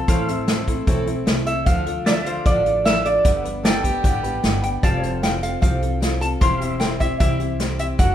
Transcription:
Already playing: A4
0.07 A1 A2 E3 A3 C4 E4 A4 C5 F5, kick, closed hi-hat
0.27 A3 C4 E4 A4 E5, closed hi-hat
0.47 A3 C4 E4 A4, snare, closed hi-hat
0.67 A3 C4 E4 A4, kick, closed hi-hat
0.87 B1 A2 E3 A3 C4 E4 A4, kick, closed hi-hat
1.06 A3 C4 E4 A4, closed hi-hat
1.26 C2 A3 C4 E4 A4, snare, closed hi-hat
1.46 A3 C4 E4 A4 E5, closed hi-hat
1.66 D2 D3 F3 D4 F4 A4 F5, kick, closed hi-hat
1.86 D4 F4 A4, closed hi-hat
2.05 F3 D4 F4 A4 D5 E5, snare, closed hi-hat
2.25 D4 F4 A4 C5 F5, closed hi-hat
2.45 A1 D3 F3 D4 F4 A4 D5, kick, closed hi-hat
2.64 D4 F4 A4, closed hi-hat
2.84 F3 D4 F4 A4 E5, snare, closed hi-hat
3.04 D4 F4 A4 D5, closed hi-hat
3.24 G1 G2 D3 G3 B3 D4 B4, kick, closed hi-hat
3.44 G3 B3 D4 B4, closed hi-hat
3.63 G3 B3 D4 A4 B4 D5 G5, snare, closed hi-hat
3.83 G3 B3 D4 G4 B4, kick, closed hi-hat
4.03 A1 G2 D3 G3 B3 D4 B4, kick, closed hi-hat
4.23 G3 B3 D4 B4, closed hi-hat
4.43 G1 G3 B3 D4 B4, snare, closed hi-hat
4.62 G3 B3 D4 B4 G5, closed hi-hat
4.83 F1 F3 G3 C4 F4 A4 D5 F5 A5, kick, closed hi-hat
5.02 C4 F4 A4, closed hi-hat
5.08 C5
5.22 G3 C4 F4 A4 G5, snare, closed hi-hat
5.42 C4 F4 A4 F5, closed hi-hat
5.61 C2 F3 G3 C4 F4 A4 F5, kick, closed hi-hat
5.81 C4 F4 A4, closed hi-hat
6.01 G3 C4 F4 A4, snare, closed hi-hat
6.20 C4 F4 A4 A5, closed hi-hat
6.41 E1 E3 G3 C4 E4 G4 C5 F5 C6, kick, closed hi-hat
6.60 C4 E4 G4 E5, closed hi-hat
6.80 G3 C4 E4 G4 G5, snare, closed hi-hat
7.00 C4 E4 G4 E5, kick, closed hi-hat
7.20 C2 E3 G3 C4 E4 G4 E5, kick, closed hi-hat
7.40 C4 E4 G4, closed hi-hat
7.60 G3 C4 E4 G4, snare, closed hi-hat
7.79 C4 E4 G4 E5, closed hi-hat
7.98 F#1 F#3 D4 F#4 A4 F#5, kick, closed hi-hat

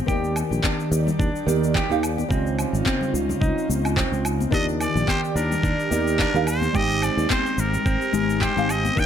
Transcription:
Already playing: G4
0.06 D#2 D#3 G4 D5, kick, shaker
0.11 D5
0.24 shaker
0.36 low woodblock, shaker
0.51 A#1, shaker
0.64 D4, kick, clap, high conga, shaker
0.80 shaker
0.92 D#2, shaker
1.07 low conga, shaker
1.19 D#2 D4, kick, shaker
1.36 shaker
1.46 D#2 D#3 G4 D5, high conga, shaker
1.64 shaker
1.75 G4, kick, clap, shaker
1.89 D#2 D#3 D#4 G4 F5, shaker
2.03 low woodblock, shaker
2.18 high conga, shaker
2.28 C#2 C#3 C4 D#4 F4, kick, shaker
2.33 D#5
2.47 shaker
2.59 low woodblock, shaker
2.73 G#1, shaker
2.86 C4, kick, clap, high conga, shaker
3.01 low conga, shaker
3.14 C#2, shaker
3.29 low conga, shaker
3.41 C#2 D#4, kick, shaker
3.58 shaker
3.69 C#2, high conga, shaker
3.85 low woodblock, shaker
3.97 C4, kick, clap, shaker
4.12 C#2, shaker
4.25 low woodblock, shaker
4.40 high conga, shaker
4.51 D#2 D#3 D4 G4 D5 D#5, kick, shaker
4.55 D5
4.69 shaker
4.80 D5, low woodblock, shaker
4.95 A#1, shaker
5.08 G4 C5, kick, clap, high conga, shaker
5.24 shaker
5.36 D#2 D4 A#4, shaker
5.52 low conga, shaker
5.63 D#2 D4, kick, shaker
5.80 shaker
5.90 D#2 D#3 G4 D5, high conga, shaker
6.08 shaker
6.19 D4 A#4, kick, clap, shaker
6.34 D#2 D#3 D#4 G4 F5, shaker
6.47 C5, low woodblock, shaker
6.62 high conga, shaker
6.73 G#1 G#3 C4 D#4 G4 D#5, kick, shaker
6.77 C5
6.91 shaker
7.02 C4 D5, low woodblock, shaker
7.17 D#2, shaker
7.30 C4 C5, kick, clap, high conga, shaker
7.46 shaker
7.58 G#1 A#4, shaker
7.74 low conga, shaker
7.86 G#1 C4, kick, shaker
8.02 shaker
8.13 G#1 G#3 D#4 G4 C5, high conga, shaker
8.30 shaker
8.41 G4 C5, kick, clap, shaker
8.56 G#1 G#3 D#4 G4 F5, shaker
8.69 C4 D#5, low woodblock, shaker
8.85 high conga, shaker
8.95 D#2 D#3 D4 G4 G5, kick, shaker
9.00 D5

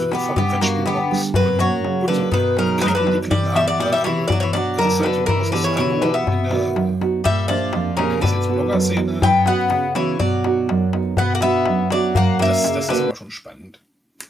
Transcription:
Already playing: B2 E3
0.12 B3 E4 G4, darbuka tek
0.36 G2 B3 G4, darbuka dum
0.61 G3 A#3 B3 D4 F#4, darbuka tek
0.86 D3 B3 G4, darbuka tek
1.11 G3 B3 D4
1.34 F#2 F#3 B4, darbuka dum
1.59 F#3 A#3 C#4 C#5, darbuka tek
1.84 C#3, darbuka tek
2.08 D3 F#3 A#3 C#4 B4
2.31 B2 D#3 B4, darbuka dum
2.57 C#3 F#3 B3 D#4 A#4, darbuka tek
2.69 darbuka tek
2.81 F#2 D#3 B4, darbuka tek
2.88 C#3 A#4
2.95 D3 B4, darbuka tek
3.07 F#3 B3 D#4, darbuka tek
3.19 darbuka tek
3.31 E3 G3 D5, darbuka dum
3.55 G3 B3 E4 G4 E5, darbuka tek
3.68 F#3 D5
3.80 B2 G3 D5, darbuka tek
3.92 G3 E5
4.04 E3 B3 E4 G4 C#5, darbuka tek
4.28 B2 D5, darbuka dum
4.32 F#3
4.40 E3 C#5
4.53 F#3 B3 D4 F#4 D5, darbuka tek
4.79 F#2 D3 A#4, darbuka tek
5.03 D3 B3 D4 F#4 B4, darbuka tek
5.26 E3 A#4, darbuka dum
5.52 D3 B3 E4 G4 B4, darbuka tek
5.64 E3 C#5
5.77 B2 E3 C#5, darbuka tek
6.02 D3 B3 E4 G4 B4, darbuka tek
6.14 B3 E5
6.26 B2, darbuka dum
6.39 darbuka tek
6.51 D#3 B3 F#4, darbuka tek
6.76 F#2, darbuka tek
6.89 darbuka tek
7.01 B3 D#4 F#4, darbuka tek
7.24 A#2 G3 E5, darbuka dum
7.48 F3 A#3 D4 G4 D5, darbuka tek
7.73 F2, darbuka tek
7.97 C#3 A#3 D4 G4 A#4, darbuka tek
8.21 B2 D3 B4, darbuka dum
8.49 B3 D4 F#4
8.73 F#2, darbuka tek
8.97 B3 D4 F#4, darbuka tek
9.22 F#2 B3 G5, darbuka dum
9.46 B3 C#4 F#4 F#5, darbuka tek
9.70 C#3, darbuka tek
9.95 E3 B3 C#4 F#4 C#5, darbuka tek
10.19 B2 F#3 D5, darbuka dum
10.33 darbuka tek
10.44 B3 D#4 F#4, darbuka tek
10.58 darbuka tek
10.69 F#2, darbuka tek
10.93 B3 D#4 F#4, darbuka tek
11.05 darbuka tek
11.17 B2 B3 F#5, darbuka dum
11.35 A#3 F#5
11.41 B3 D4 F#4 E5, darbuka tek
11.66 F#2, darbuka tek
11.90 F#3 B3 D4 F#4 D5, darbuka tek
12.15 F#2 A#3 F#5, darbuka dum
12.39 A#3 C#4 F#4 E5, darbuka tek
12.64 C#3, darbuka tek
12.89 D3 A#3 C#4 F#4 B4, darbuka tek

